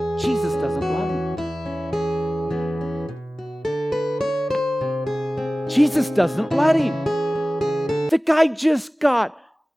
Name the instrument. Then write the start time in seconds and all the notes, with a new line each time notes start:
steel-string acoustic guitar
Already playing: E2 G#4
0.24 E3 G#4
0.53 C#4
0.81 E3 F#4
1.09 C#4
1.37 E2 E4
1.66 C#4
1.93 E3 G#4
2.50 E3 B3
2.81 C#4
3.09 B2
3.39 F#4
3.65 D3 A4
3.92 B4
4.21 D3 C#5
4.50 C5
4.81 C3
5.07 G#4
5.38 C4
5.67 D#4
5.95 C4
6.23 G#4
6.50 C#3 E3 C#4 E4
6.79 C#4
7.06 E3 G#4
7.35 C#4
7.61 C#3 G#4
7.89 D3 A4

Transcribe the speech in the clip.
Jesus doesn't let him. Jesus doesn't let him. The guy just got